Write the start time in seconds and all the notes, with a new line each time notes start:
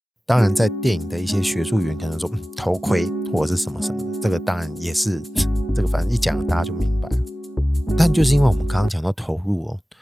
0.36 G#3 C#4 F#4, shaker
0.55 shaker
0.86 shaker
1.00 shaker
1.18 shaker
1.29 G#3 C#4
1.33 F#4
1.49 shaker
1.64 shaker
1.81 shaker
2.12 shaker
2.26 shaker
2.43 shaker
2.74 shaker
2.86 G#3 C#4, shaker
2.90 F#4
3.06 shaker
3.37 shaker
3.51 shaker
3.68 shaker
3.79 G#3 C#4
3.83 F#4
3.99 shaker
4.14 shaker
4.30 shaker
4.62 shaker
4.76 shaker
4.93 shaker
5.24 shaker
5.36 G#1 G#3 C#4, shaker
5.40 F#4
5.56 shaker
5.69 G#1
5.87 shaker
6.01 shaker
6.18 shaker
6.30 G#3 C#4 F#4
6.49 D#2, shaker
6.64 shaker
6.80 G#1, shaker
7.11 B1, shaker
7.27 shaker
7.44 shaker
7.57 C#2
7.75 shaker
7.87 G#1 G#3 C#4 F#4, shaker
8.06 shaker
8.20 G#1
8.37 shaker
8.52 shaker
8.68 shaker
8.80 G#3 C#4 F#4